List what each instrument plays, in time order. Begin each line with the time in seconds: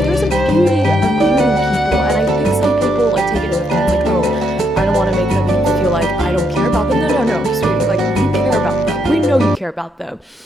Already playing: upright bass C2, steel-string acoustic guitar C3 D#3 G3 D4 G4, violin D5
0.13 high conga, maracas
0.29 steel-string acoustic guitar D#3 G3 D4 G4, cuban tres G4, violin C5, cowbell, high conga, low agogo, short guiro, claves, maracas
0.48 upright bass G2, steel-string acoustic guitar D#3 G3 D4 G4, cuban tres C5, high conga, low agogo, short guiro, maracas
0.66 violin G5, muted steel-string acoustic guitar stroke, cowbell, high conga, long guiro, maracas
0.83 steel-string acoustic guitar D#3 G3 D4 G4, cuban tres G4, high conga, low agogo, claves, maracas
1.01 upright bass D2, steel-string acoustic guitar G3 D4 G4, cowbell, high conga, low agogo, short guiro, maracas
1.20 cuban tres D5, cowbell, high conga, short guiro, maracas
1.37 steel-string acoustic guitar D3 A3 C4 F#4, violin F#5, cowbell, high conga, high timbale, low agogo, long guiro, claves, maracas
1.55 cuban tres F#4, high conga, low agogo, maracas
1.73 steel-string acoustic guitar D3 A3 C4 F#4, cowbell, high conga, short guiro, maracas
1.91 upright bass D2, steel-string acoustic guitar A3 C4 F#4, cuban tres D5, cowbell, high bongo, high conga, low conga, low timbale, low agogo, short guiro, claves, maracas
2.09 muted steel-string acoustic guitar stroke, cowbell, high bongo, high conga, low timbale, long guiro, maracas
2.27 steel-string acoustic guitar A3 C4 F#4, cuban tres A4, low bongo, high conga, low timbale, low agogo, maracas
2.44 upright bass G1, steel-string acoustic guitar D3 A3 C4 F#4, cowbell, high conga, low timbale, low agogo, short guiro, claves, maracas
2.62 cuban tres D4, low bongo, high conga, low timbale, low agogo, short guiro, maracas
2.81 steel-string acoustic guitar D3 F3 A#3 D4 G4, cuban tres D4, cowbell, low agogo, long guiro, maracas
2.99 high conga, maracas
3.16 steel-string acoustic guitar F3 A#3 D4 G4, cuban tres G4, cowbell, high conga, low agogo, short guiro, claves, maracas
3.34 upright bass D2, cuban tres F4, high conga, low agogo, short guiro, maracas
3.52 muted steel-string acoustic guitar stroke, cowbell, high conga, long guiro, maracas
3.69 steel-string acoustic guitar F3 A#3 D4 G4, cuban tres D4, high conga, low agogo, claves, maracas
3.87 upright bass D2, steel-string acoustic guitar F3 A#3 D4 G4, cowbell, high conga, low agogo, short guiro, maracas
4.05 steel-string acoustic guitar F3 A#3 D4 G4, cuban tres A4, cowbell, high conga, short guiro, maracas
4.23 steel-string acoustic guitar D3 A3 C4 F#4, cowbell, high conga, low agogo, long guiro, claves, maracas
4.41 cuban tres F#4, high conga, low agogo, maracas
4.58 steel-string acoustic guitar D3 A3 C4 F#4, cuban tres A4, cowbell, high conga, short guiro, maracas
4.76 upright bass A1, cuban tres D4, cowbell, high conga, low conga, low agogo, short guiro, claves, maracas
4.93 muted steel-string acoustic guitar stroke, cowbell, high conga, long guiro, maracas
5.12 steel-string acoustic guitar A3 C4 F#4, cuban tres F#4, high conga, low agogo, maracas
5.29 upright bass G1, steel-string acoustic guitar D3 A3 C4 F#4, cowbell, high conga, low agogo, short guiro, claves, maracas
5.47 steel-string acoustic guitar A3 C4 F#4, cuban tres D5, high conga, low agogo, short guiro, maracas
5.65 steel-string acoustic guitar D3 F3 A#3 D4 G4, cuban tres D4, cowbell, high conga, low agogo, long guiro, maracas
5.84 high conga, maracas
6.00 steel-string acoustic guitar F3 A#3 D4 G4, cuban tres G4, cowbell, high conga, low agogo, short guiro, claves, maracas
6.18 upright bass D2, cuban tres F4, high conga, low agogo, short guiro, maracas
6.37 muted steel-string acoustic guitar stroke, cowbell, high conga, long guiro, maracas
6.55 steel-string acoustic guitar F3 A#3 D4 G4, cuban tres D4, high conga, low agogo, claves, maracas
6.72 upright bass D2, steel-string acoustic guitar F3 A#3 D4 G4, cowbell, high conga, low agogo, short guiro, maracas
6.90 steel-string acoustic guitar F3 A#3 D4 G4, cuban tres A4, cowbell, high conga, short guiro, maracas
7.09 steel-string acoustic guitar D3 A3 C4 F#4, cowbell, high conga, high timbale, low agogo, long guiro, claves, maracas
7.27 cuban tres F#4, high conga, low agogo, maracas
7.44 steel-string acoustic guitar D3 A3 C4 F#4, cuban tres A4, cowbell, high conga, short guiro, maracas
7.62 upright bass A1, cuban tres D4, cowbell, high conga, low conga, low timbale, low agogo, short guiro, claves, maracas
7.80 muted steel-string acoustic guitar stroke, cowbell, high conga, low conga, low timbale, long guiro, maracas
7.98 steel-string acoustic guitar A3 C4 F#4, cuban tres F#4, high conga, low timbale, low agogo, maracas
8.15 upright bass G1, steel-string acoustic guitar D3 A3 C4 F#4, cowbell, high conga, low timbale, low agogo, short guiro, claves, maracas
8.33 steel-string acoustic guitar A3 C4 F#4, cuban tres D5, low timbale, low agogo, short guiro, maracas
8.51 steel-string acoustic guitar D3 F3 A#3 D4 G4, cuban tres D4, cowbell, high conga, low agogo, long guiro, maracas
8.70 high conga, maracas
8.86 steel-string acoustic guitar F3 A#3 D4 G4, cuban tres G4, cowbell, high conga, low agogo, short guiro, claves, maracas
9.04 upright bass G2, cuban tres F4, high conga, low agogo, short guiro, maracas
9.22 muted steel-string acoustic guitar stroke, cowbell, high conga, long guiro, maracas
9.39 steel-string acoustic guitar F3 A#3 D4 G4, cuban tres D4, high conga, low agogo, claves, maracas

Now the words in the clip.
There's a beauty of muting people, and I think some people like take it in offense, like, oh, I don't want to make them feel like I don't care about them. No, no, no, sweetie, like you care about them. We know you care about them,